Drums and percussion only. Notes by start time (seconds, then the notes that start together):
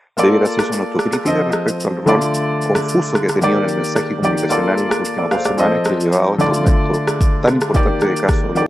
0.18 shaker
0.45 shaker
0.59 cross-stick, shaker
0.72 shaker
0.99 cross-stick, shaker
1.12 cross-stick, shaker
1.26 shaker
1.52 cross-stick, shaker
1.68 shaker
1.80 shaker
2.07 shaker
2.21 shaker
2.34 shaker
2.61 shaker
2.75 cross-stick, shaker
2.89 shaker
3.15 cross-stick, shaker
3.29 cross-stick, shaker
3.42 shaker
3.68 shaker
3.84 shaker
3.96 cross-stick, shaker
4.23 shaker
4.37 shaker
4.50 shaker
4.78 shaker
4.91 cross-stick, shaker
5.05 shaker
5.31 cross-stick, shaker
5.45 cross-stick, shaker
5.58 shaker
5.84 cross-stick, shaker
6.00 shaker
6.12 shaker
6.39 shaker
6.54 shaker
6.67 kick, shaker
6.94 shaker
7.07 cross-stick, shaker
7.21 kick, shaker
7.48 cross-stick, shaker
7.61 cross-stick, shaker
7.74 kick, shaker
8.01 cross-stick, shaker
8.16 shaker
8.29 kick, cross-stick, shaker
8.56 shaker